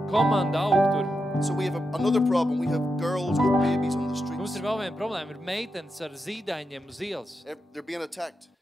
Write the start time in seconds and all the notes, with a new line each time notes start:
Already playing: G2 D3 G3 G4 B4
0.16 D3 G5 B5
0.72 G3 D5 G5
1.34 D3
1.99 B3
2.66 D3
3.27 G2
3.32 D3
3.37 B3 B5
3.43 G4
3.48 D5
3.54 G5